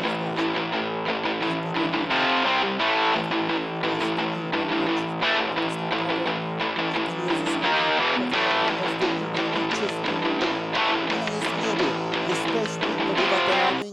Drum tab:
HH |----------------|----------------|----------------|o-o-o-o-o-o-o-o-|
SD |----------------|----------------|----------------|----o-------o---|
BD |----------------|----------------|----------------|ooo---o-ooo---o-|

HH |o-o-o-o-o-o-o-o-|
SD |----o-------o---|
BD |ooo---o-ooo---o-|